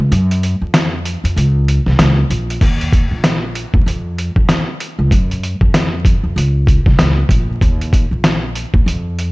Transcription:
0.11 0.53 F#2 loud
0.11 closed hi-hat medium
0.31 closed hi-hat medium
0.43 closed hi-hat medium
0.61 1.14 F2 loud
0.74 cross-stick loud
0.74 snare loud
0.74 closed hi-hat loud
1.05 closed hi-hat medium
1.24 1.34 F2 medium
1.24 closed hi-hat medium
1.36 1.78 C#2 loud
1.36 closed hi-hat loud
1.68 closed hi-hat medium
1.86 1.97 C2 medium
1.86 snare soft
1.99 2.25 C#2 medium
1.99 cross-stick medium
1.99 snare loud
1.99 closed hi-hat loud
2.30 2.56 A#1 medium
2.30 closed hi-hat medium
2.50 closed hi-hat medium
2.61 3.03 D#2 loud
2.61 kick loud
2.61 closed hi-hat loud
2.61 crash medium
2.81 closed hi-hat medium
2.93 kick loud
2.93 closed hi-hat medium
3.11 3.64 A#1 medium
3.24 cross-stick loud
3.24 snare loud
3.24 closed hi-hat medium
3.55 closed hi-hat medium
3.74 3.84 D#2 loud
3.74 kick medium
3.86 4.28 F2 loud
3.86 closed hi-hat medium
4.18 closed hi-hat medium
4.36 4.47 F2 medium
4.36 kick loud
4.49 cross-stick medium
4.49 snare loud
4.49 closed hi-hat medium
4.80 closed hi-hat medium
4.99 5.09 C#2 medium
5.11 5.53 F#2 loud
5.11 kick loud
5.11 closed hi-hat loud
5.31 closed hi-hat medium
5.43 closed hi-hat medium
5.61 6.14 F2 loud
5.61 kick medium
5.74 cross-stick medium
5.74 snare loud
5.74 closed hi-hat loud
6.05 kick loud
6.05 closed hi-hat medium
6.23 6.34 F2 medium
6.36 6.78 C#2 loud
6.36 closed hi-hat medium
6.67 kick medium
6.67 closed hi-hat medium
6.86 6.97 C2 medium
6.86 kick medium
6.86 snare soft
6.99 7.25 C#2 medium
6.99 cross-stick loud
6.99 snare loud
6.99 closed hi-hat medium
7.29 7.56 A#1 medium
7.29 kick medium
7.29 closed hi-hat medium
7.61 8.03 D#2 loud
7.61 kick loud
7.61 closed hi-hat medium
7.81 closed hi-hat medium
7.93 kick medium
7.93 closed hi-hat medium
8.11 8.64 A#1 medium
8.24 cross-stick medium
8.24 snare loud
8.24 closed hi-hat medium
8.56 closed hi-hat medium
8.74 8.84 D#2 loud
8.74 kick medium
8.86 9.28 F2 loud
8.86 closed hi-hat loud
9.19 closed hi-hat medium

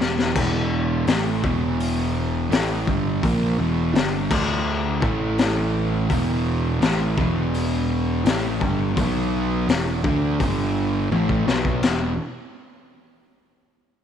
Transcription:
0.00 0.33 E1 medium
0.00 0.34 E2 medium
0.00 0.34 B2 medium
0.00 0.35 E3 medium
0.00 snare medium
0.19 snare medium
0.35 1.03 E1 medium
0.35 1.06 E2 medium
0.35 1.06 B2 loud
0.35 1.06 E3 loud
0.35 kick loud
0.35 crash loud
1.07 1.41 A1 medium
1.07 1.42 A2 medium
1.07 1.42 E3 medium
1.07 1.43 A3 loud
1.07 snare loud
1.07 open hi-hat medium
1.43 2.47 E1 medium
1.43 2.50 E2 medium
1.43 2.50 B2 medium
1.43 2.50 E3 loud
1.43 kick loud
1.80 open hi-hat medium
2.50 2.85 A1 medium
2.50 2.86 A2 medium
2.50 2.86 E3 loud
2.50 2.86 A3 medium
2.50 snare loud
2.50 open hi-hat medium
2.87 3.21 G1 medium
2.87 3.22 G2 medium
2.87 3.22 D3 medium
2.87 3.22 G3 loud
2.87 kick loud
3.23 3.57 A#1 medium
3.23 3.58 A#2 medium
3.23 3.58 F3 loud
3.23 3.59 A#3 loud
3.23 kick loud
3.23 open hi-hat medium
3.59 3.92 E1 medium
3.59 3.94 E2 medium
3.59 3.94 B2 medium
3.59 3.94 E3 loud
3.94 4.28 G1 loud
3.94 4.29 G2 medium
3.94 4.29 D3 medium
3.94 4.30 G3 loud
3.94 snare loud
3.94 open hi-hat medium
4.30 4.98 D2 loud
4.30 5.01 D3 loud
4.30 5.02 A3 loud
4.30 5.02 D4 loud
4.30 kick loud
4.30 crash loud
5.02 6.06 A1 loud
5.02 6.09 A2 medium
5.02 6.09 E3 loud
5.02 6.10 A3 loud
5.02 kick loud
5.38 snare loud
5.38 open hi-hat medium
6.09 6.78 E1 medium
6.09 6.80 E2 medium
6.09 6.80 B2 medium
6.09 6.80 E3 loud
6.09 kick loud
6.09 open hi-hat medium
6.81 7.15 A1 medium
6.81 7.16 A2 loud
6.81 7.16 E3 loud
6.81 7.17 A3 loud
6.81 snare loud
6.81 open hi-hat medium
7.16 8.21 E1 medium
7.16 8.23 E2 loud
7.16 8.24 B2 medium
7.16 8.24 E3 loud
7.16 kick loud
7.54 open hi-hat medium
8.25 8.58 A1 medium
8.25 8.60 A2 medium
8.25 8.60 E3 loud
8.25 8.60 A3 medium
8.25 snare loud
8.25 open hi-hat medium
8.60 8.94 G1 medium
8.60 8.95 G2 medium
8.60 8.96 D3 medium
8.60 8.97 G3 loud
8.60 kick loud
8.96 9.64 B1 medium
8.96 9.67 B2 medium
8.96 9.67 F#3 loud
8.96 9.68 B3 loud
8.96 kick loud
8.96 open hi-hat medium
9.68 10.02 E1 loud
9.68 10.03 E2 medium
9.68 10.03 B2 medium
9.68 10.03 E3 medium
9.68 snare loud
9.68 open hi-hat medium
10.04 10.37 D2 medium
10.04 10.38 D3 medium
10.04 10.41 A3 loud
10.04 10.39 D4 loud
10.04 kick loud
10.40 11.07 G1 medium
10.40 11.10 G2 medium
10.40 11.11 D3 loud
10.40 11.11 G3 loud
10.40 kick loud
10.40 open hi-hat medium
11.11 11.45 A1 medium
11.11 11.46 A2 medium
11.11 11.46 E3 medium
11.11 11.47 A3 medium
11.11 high tom medium
11.29 kick medium
11.47 11.81 B1 loud
11.47 11.81 B2 medium
11.47 11.82 F#3 medium
11.47 11.82 B3 medium
11.47 snare medium
11.65 kick medium
11.82 12.16 E1 medium
11.82 12.11 E2 medium
11.82 12.11 B2 loud
11.82 12.12 E3 medium
11.82 snare loud
11.82 splash medium

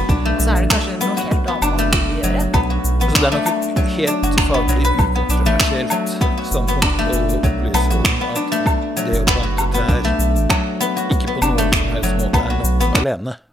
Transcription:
0.00 0.14 F#3 medium
0.00 0.25 A3 loud
0.00 1.00 B3 medium
0.00 1.17 F#4 medium
0.09 0.33 B1 loud
0.09 1.62 D4 medium
0.09 kick loud
0.09 shaker soft
0.25 1.78 A3 medium
0.39 0.57 B1 medium
0.39 shaker medium
0.56 0.67 A1 medium
0.56 shaker soft
0.70 2.22 F#3 medium
0.70 finger snap loud
0.70 kick loud
0.70 low woodblock medium
0.70 shaker soft
1.01 1.47 B3 medium
1.01 shaker medium
1.17 2.70 F#4 medium
1.17 shaker soft
1.31 kick loud
1.31 shaker soft
1.48 2.53 B3 medium
1.62 2.18 F#1 medium
1.62 3.15 D4 medium
1.62 low woodblock medium
1.62 shaker medium
1.78 3.31 A3 medium
1.78 shaker soft
1.93 finger snap loud
1.93 kick loud
1.93 shaker soft
2.23 2.47 F#1 medium
2.23 3.75 F#3 medium
2.23 shaker medium
2.40 shaker soft
2.54 2.78 B1 loud
2.54 3.01 B3 loud
2.54 kick loud
2.54 low woodblock medium
2.54 shaker soft
2.70 4.23 F#4 medium
2.84 3.02 B1 medium
2.84 shaker medium
3.00 3.12 A1 medium
3.00 4.54 B3 medium
3.00 shaker soft
3.15 4.07 D4 medium
3.15 finger snap loud
3.15 kick loud
3.15 shaker soft
3.32 5.46 A3 loud
3.46 low woodblock medium
3.46 shaker medium
3.62 shaker soft
3.76 4.68 F#3 medium
3.76 kick loud
3.76 shaker soft
4.07 5.29 D4 medium
4.07 shaker medium
4.23 4.67 F#1 medium
4.23 6.37 F#4 medium
4.23 shaker soft
4.37 finger snap medium
4.37 kick loud
4.37 low woodblock medium
4.37 shaker soft
4.54 5.15 B3 loud
4.68 4.92 B1 medium
4.68 5.04 F#3 medium
4.68 shaker medium
4.84 6.89 B4 loud
4.84 shaker soft
4.99 5.23 B1 loud
4.99 kick loud
4.99 low woodblock medium
4.99 shaker soft
5.15 6.21 B3 medium
5.29 5.47 B1 medium
5.29 6.82 D4 medium
5.29 shaker medium
5.45 5.57 A1 loud
5.45 6.98 A3 loud
5.45 shaker soft
5.60 finger snap loud
5.60 kick loud
5.60 shaker soft
5.90 7.43 F#3 medium
5.90 low woodblock medium
5.90 shaker medium
6.07 shaker soft
6.21 6.68 B3 loud
6.21 kick loud
6.21 shaker soft
6.38 7.90 F#4 medium
6.51 7.08 F#1 medium
6.51 shaker medium
6.68 7.74 B3 medium
6.68 shaker soft
6.82 8.35 D4 medium
6.82 finger snap medium
6.82 kick loud
6.82 low woodblock medium
6.82 shaker soft
6.99 8.51 A3 loud
7.13 7.37 F#1 medium
7.13 shaker medium
7.29 shaker soft
7.43 7.68 B1 medium
7.43 8.95 F#3 medium
7.43 kick loud
7.43 shaker soft
7.74 7.92 B1 medium
7.74 8.21 B3 loud
7.74 low woodblock medium
7.74 shaker medium
7.90 8.01 A1 medium
7.90 9.43 F#4 medium
7.90 shaker soft
8.05 finger snap loud
8.05 kick loud
8.05 shaker soft
8.21 9.27 B3 medium
8.36 9.88 D4 medium
8.36 shaker medium
8.52 10.04 A3 loud
8.52 shaker soft
8.66 kick loud
8.66 low woodblock medium
8.66 shaker soft
8.97 9.94 F#3 medium
8.97 shaker medium
9.13 9.83 F#1 medium
9.13 shaker soft
9.27 9.74 B3 loud
9.27 finger snap medium
9.27 kick loud
9.27 shaker soft
9.43 10.96 F#4 medium
9.58 low woodblock medium
9.58 shaker medium
9.74 10.80 B3 medium
9.74 shaker soft
9.88 10.13 B1 loud
9.88 11.41 D4 medium
9.88 kick loud
9.88 shaker soft
10.05 11.58 A3 loud
10.19 10.37 B1 medium
10.19 shaker medium
10.35 10.47 A1 medium
10.35 shaker soft
10.49 12.02 F#3 medium
10.49 finger snap loud
10.49 kick loud
10.49 low woodblock medium
10.49 shaker soft
10.80 11.27 B3 loud
10.80 shaker medium
10.97 12.50 F#4 medium
10.97 shaker soft
11.11 kick medium
11.11 shaker soft
11.27 12.33 B3 medium
11.42 11.98 F#1 medium
11.42 12.94 D4 medium
11.42 low woodblock medium
11.42 shaker medium
11.58 13.04 A3 loud
11.58 shaker soft
11.72 finger snap loud
11.72 kick loud
11.72 shaker soft
12.03 12.27 F#1 medium
12.03 13.04 F#3 medium
12.03 shaker medium
12.19 shaker soft
12.33 12.58 B1 medium
12.33 12.80 B3 loud
12.33 kick loud
12.33 low woodblock medium
12.33 shaker soft
12.50 13.04 F#4 medium
12.64 12.81 B1 medium
12.64 shaker medium
12.80 12.91 A1 loud
12.80 13.04 B3 medium
12.80 shaker soft
12.95 13.04 D4 medium
12.95 finger snap loud
12.95 kick loud
12.95 shaker soft

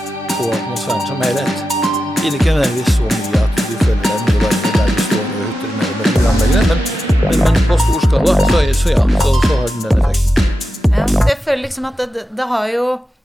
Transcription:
0.00 5.18 G3 medium
0.00 5.18 D4 medium
0.00 5.22 D4 medium
0.00 5.22 G4 medium
0.00 5.18 D5 medium
0.00 5.18 G5 medium
0.00 5.22 G5 medium
0.00 riser medium
0.06 shaker soft
0.30 0.46 A#5 medium
0.30 snare medium
0.30 open hi-hat medium
0.30 shaker medium
0.43 shaker soft
0.53 snare medium
0.53 shaker soft
0.76 open hi-hat loud
0.76 shaker medium
0.90 0.96 A#5 medium
0.90 shaker soft
1.00 1.08 A#5 medium
1.00 shaker soft
1.23 snare medium
1.23 open hi-hat medium
1.23 shaker medium
1.37 shaker soft
1.47 snare medium
1.47 shaker soft
1.70 1.81 A#5 medium
1.70 open hi-hat loud
1.70 shaker medium
1.83 1.90 C6 medium
1.83 snare medium
1.83 shaker soft
1.94 2.02 C6 medium
1.94 shaker soft
2.17 snare medium
2.17 open hi-hat medium
2.17 shaker medium
2.30 shaker soft
2.40 kick loud
2.40 snare medium
2.40 shaker soft
2.64 snare medium
2.64 open hi-hat loud
2.64 shaker medium
2.77 shaker soft
2.87 kick loud
2.87 snare medium
2.87 shaker soft
3.11 snare medium
3.11 open hi-hat medium
3.11 shaker medium
3.24 shaker soft
3.34 kick loud
3.34 snare medium
3.34 shaker soft
3.58 snare medium
3.58 open hi-hat loud
3.58 shaker medium
3.71 shaker soft
3.81 kick loud
3.81 snare medium
3.81 shaker soft
4.05 4.21 A#5 medium
4.05 snare medium
4.05 open hi-hat medium
4.05 shaker medium
4.18 shaker soft
4.28 kick loud
4.28 snare medium
4.28 shaker soft
4.41 snare medium
4.51 snare medium
4.51 open hi-hat loud
4.51 shaker medium
4.64 4.71 A#5 medium
4.64 snare medium
4.64 shaker soft
4.75 4.83 A#5 medium
4.75 kick loud
4.75 snare loud
4.75 shaker soft
4.88 snare medium
4.98 snare medium
4.98 open hi-hat loud
4.98 shaker medium
5.11 snare medium
5.11 shaker soft
5.82 snare medium
6.05 snare loud
6.16 6.27 G1 loud
6.16 11.29 D4 medium
6.16 11.29 G4 medium
6.16 11.29 D5 medium
6.16 kick loud
6.16 crash loud
6.16 downlifter medium
6.16 shaker soft
6.29 6.74 F1 loud
6.39 open hi-hat loud
6.39 shaker medium
6.52 shaker soft
6.62 kick loud
6.62 snare loud
6.62 shaker soft
6.86 open hi-hat loud
6.86 shaker medium
6.99 shaker soft
7.09 kick loud
7.09 shaker soft
7.23 7.44 G1 medium
7.33 open hi-hat loud
7.33 shaker medium
7.46 7.67 A1 medium
7.46 shaker soft
7.56 kick loud
7.56 snare loud
7.56 shaker soft
7.69 7.91 A1 loud
7.80 7.96 A#5 medium
7.80 open hi-hat medium
7.80 shaker medium
7.93 shaker soft
8.03 kick loud
8.03 shaker soft
8.16 8.48 G1 loud
8.26 open hi-hat loud
8.26 shaker medium
8.40 8.46 A#5 medium
8.40 shaker soft
8.50 8.95 F1 loud
8.50 8.58 A#5 medium
8.50 kick loud
8.50 snare loud
8.50 shaker soft
8.73 open hi-hat loud
8.73 shaker medium
8.87 shaker soft
8.97 9.19 G1 medium
8.97 kick loud
8.97 shaker soft
9.10 snare soft
9.20 9.42 F1 loud
9.20 9.31 A#5 medium
9.20 open hi-hat loud
9.20 shaker medium
9.33 9.40 C6 medium
9.33 shaker soft
9.43 9.52 C6 medium
9.43 kick loud
9.43 snare loud
9.43 shaker soft
9.67 open hi-hat medium
9.67 shaker medium
9.80 shaker soft
9.91 10.02 G1 medium
9.91 kick loud
9.91 shaker soft
10.04 10.48 F1 loud
10.14 open hi-hat loud
10.14 shaker medium
10.27 shaker soft
10.37 kick loud
10.37 snare loud
10.37 shaker soft
10.61 open hi-hat loud
10.61 shaker medium
10.74 shaker soft
10.84 kick loud
10.84 shaker soft
10.98 11.19 G1 loud
11.08 open hi-hat loud
11.08 shaker medium
11.21 11.29 A1 loud
11.21 shaker soft

